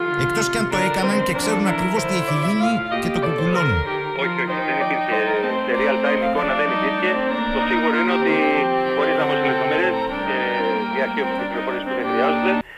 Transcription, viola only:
0.00 0.70 F4 medium
0.72 1.04 D4 medium
1.03 1.33 C4 medium
1.33 1.67 D4 medium
1.65 2.62 E4 medium
2.60 2.93 F4 medium
2.92 3.23 G4 medium
3.23 3.57 A4 medium
3.55 3.86 A#4 medium
3.86 3.94 G4 medium
4.18 4.48 F4 medium
4.50 5.44 D#4 medium
5.43 6.35 C4 medium
6.35 6.66 D4 medium
6.67 7.00 D#4 medium
6.99 7.14 D4 medium
7.14 7.32 C4 medium
7.30 7.62 D4 medium
7.60 7.91 D#4 medium
7.91 8.06 F4 medium
8.07 8.23 G4 medium
8.22 10.10 C4 medium
10.11 10.26 D4 medium
10.27 10.43 D#4 medium
10.42 10.60 D4 medium
10.58 10.75 C4 medium
10.73 10.92 A#3 medium
10.90 11.06 A3 medium
11.07 11.13 A#3 medium
11.22 11.38 C4 medium
11.38 11.45 D4 medium
11.54 11.69 D#4 medium
11.70 11.76 D4 medium
11.87 12.01 C4 medium
12.02 12.61 D4 medium

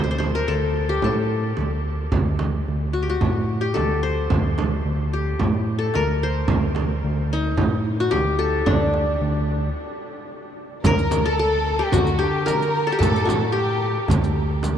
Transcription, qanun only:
0.00 0.51 G4 medium
0.00 0.41 A4 medium
0.00 0.10 C5 medium
0.11 0.18 C5 medium
0.18 1.24 C5 medium
0.35 0.54 A#4 medium
0.48 1.04 A4 medium
0.89 2.15 G4 medium
1.04 2.21 A4 medium
2.93 3.09 F#4 medium
3.03 3.16 G4 soft
3.10 3.67 F#4 medium
3.61 4.87 G4 medium
3.74 4.91 A4 medium
4.03 5.08 C5 medium
5.13 6.39 G4 medium
5.79 6.01 A4 medium
5.95 7.08 A#4 medium
6.23 7.29 C5 medium
7.33 8.72 D#4 medium
8.00 8.17 F#4 medium
8.11 9.36 G4 medium
8.39 9.56 A4 medium
8.66 10.26 D4 medium
10.86 11.32 A#4 loud
11.26 11.39 A4 medium
11.39 12.52 A4 medium
11.79 11.99 G4 medium
11.93 12.25 F#4 medium
12.19 12.92 G4 medium
12.46 12.93 A#4 medium
12.87 12.98 A4 medium
12.92 13.31 G4 medium
12.99 14.16 A4 medium
13.25 13.58 F#4 medium
13.52 14.77 G4 medium

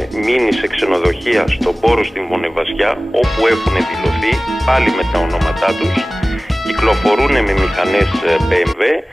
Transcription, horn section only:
3.25 3.34 C#4 loud
3.25 3.34 C#5 loud
3.52 3.61 A3 medium
3.52 3.61 A4 medium
4.05 4.14 A#3 medium
4.05 4.14 A#4 loud
4.32 4.41 C#4 medium
4.32 4.41 C#5 medium
4.59 4.81 A3 medium
4.59 4.81 A4 loud
4.86 5.08 A#3 loud
4.86 5.08 A#4 loud
7.58 7.67 C#4 loud
7.58 7.67 C#5 loud
7.85 7.94 A3 medium
7.85 7.94 A4 medium
8.40 8.49 A#3 medium
8.40 8.50 A#4 medium
8.66 8.74 A#3 medium
8.66 8.74 A#4 medium

